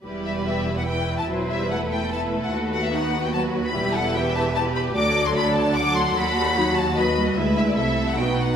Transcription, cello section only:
\new Staff \with { instrumentName = "Cello section" } { \clef bass \time 3/4 \key e \minor \tempo 4 = 148 e,2. | e,2. | dis,2. | e,2. |
d,2. | dis,2. | d,4 c4 b,4 | }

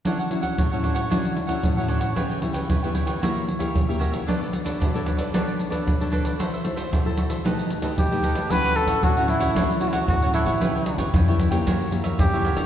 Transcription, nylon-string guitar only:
\new Staff \with { instrumentName = "Nylon-string guitar" } { \time 4/4 \key d \major \tempo 4 = 114 << { <fis cis' e'>8 <fis cis' e'>8. <fis cis' e'>8. <fis cis' e'>8 r16 <fis cis' e'>8 <fis cis' e'>8. | <g b e'>8 <g b e'>8 r16 <g b e'>8. <ais e' g'>8 r16 <ais e' g'>8 <ais e' g'>8. | <d' a' cis''>8. <d' a' cis''>8 <d' a' cis''>8. <d' a' cis''>8. <d' a' cis''>8 <d' a' cis''>8. | <e' a' c''>16 r16 <e' a' c''>8 r16 <e' a' c''>8. <a dis' g'>8. <a dis' g'>8 <a dis' g'>8. |
<fis cis' e'>8. <fis cis' e'>8 <fis cis' e'>8 <fis cis' e'>16 <fis cis' e'>16 r16 <fis cis' e'>8 r16 <fis cis' e'>8 <g b e'>16~ | <g b e'>8. <g b e'>8 <g b e'>8 <bes e' g'>8. <ais e' g'>8. <ais e' g'>8 <d' a' cis''>16 | } \\ { d4 a,4 d4 a,4 | cis4 cis4 fis4 cis4 | b4 fis4 b4 fis4 | fis4 fis4 b,4 r4 |
d4 a,4 d4 a,4 | cis4 cis4 fis4 cis4 | } >> }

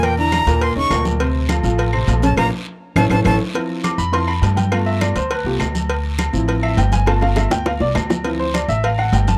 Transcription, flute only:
\new Staff \with { instrumentName = "Flute" } { \time 4/4 \key a \phrygian \tempo 4 = 204 g''8 bes''4. c'''8 des'''4 r8 | r2. r8 a''8 | bes''8 r4. a''8 a''8 a''8 r8 | \key g \mixolydian r1 |
r1 | r1 | r1 | r1 | }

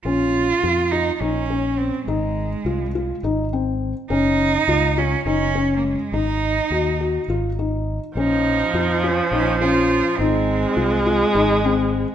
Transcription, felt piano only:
\new Staff \with { instrumentName = "Felt piano" } { \time 7/8 \key bes \minor \tempo 4 = 104 des'4 f'8 f'8 ees'8 des'4 | ees'4 f'8 f'8 ees'8 c'4 | des'4 f'8 f'8 ees'8 des'4 | ees'4 ges'8 ges'8 f'8 ees'4 |
des'4 f'8 f'8 ees'8 des'4 | ees'4 f'8 f'8 ees'8 c'4 | }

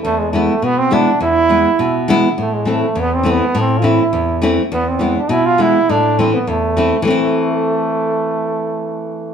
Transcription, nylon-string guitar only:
\new Staff \with { instrumentName = "Nylon-string guitar" } { \time 2/4 \key a \minor \tempo 4 = 103 << { r8 <e gis b e'>8 r8 <e gis b e'>8 | r8 <e gis b e'>8 r8 <e gis b e'>8 | r8 <e a c' e'>8 r8 <e a c' e'>8 | r8 <e a c' e'>8 r8 <e a c' e'>8 |
r8 <e gis b e'>8 r8 <e gis b e'>8 | r8 <e a c' e'>8 r8 <e a c' e'>8 | <e a c' e'>2~ | <e a c' e'>2 | } \\ { e,4 b,4 | e,4 b,4 | a,4 e,4 | a,4 e,4 |
e,4 b,4 | a,4 e,4 | r2 | r2 | } >> }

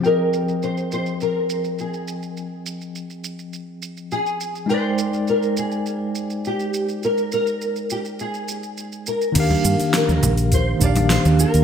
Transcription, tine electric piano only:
\new Staff \with { instrumentName = "Tine electric piano" } { \time 4/4 \key ees \major \tempo 4 = 103 <f c' aes' ees'' g''>1~ | <f c' aes' ees'' g''>1 | <aes ees' bes' c'' d'' g''>1~ | <aes ees' bes' c'' d'' g''>1 |
<ees bes d' g' f''>2~ <ees bes d' g' f''>8 <ees bes d' g' f''>4. | }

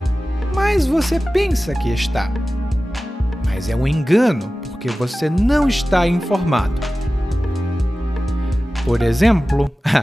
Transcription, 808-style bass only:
\new Staff \with { instrumentName = "808-style bass" } { \clef bass \time 4/4 \key bes \dorian \tempo 4 = 124 bes,,4 bes,,8 bes,,4. bes,,4~ | bes,,4. bes,,8 r8 bes,,8 bes,,4 | r2. f,,4~ | f,,8 r4 f,,4 f,,8 f,4 |
bes,,4 bes,,8 bes,,4. bes,,4 | }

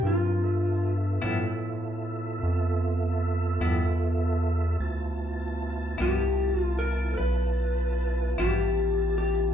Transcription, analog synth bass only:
\new Staff \with { instrumentName = "Analog synth bass" } { \clef bass \time 12/8 \key g \mixolydian \tempo 4. = 50 g,4. a,4. f,4. e,4. | d,4. c,4. b,,4. a,,4. | }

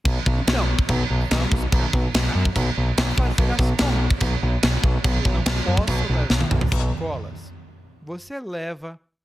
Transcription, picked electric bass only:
\new Staff \with { instrumentName = "Picked electric bass" } { \clef bass \time 4/4 \tempo 4 = 144 b,,8 b,,8 b,,4 b,,8 b,,8 b,,8 b,,8 | b,,8 b,,8 b,,8 fis,8 b,,8 b,,8 b,,8 b,,8 | b,,8 b,,8 b,,4 b,,8 b,,8 b,,8 b,,8 | b,,8 b,,8 b,,8 fis,8 b,,8 b,,8 b,,8 b,,8 |
b,,8 r2. r8 | }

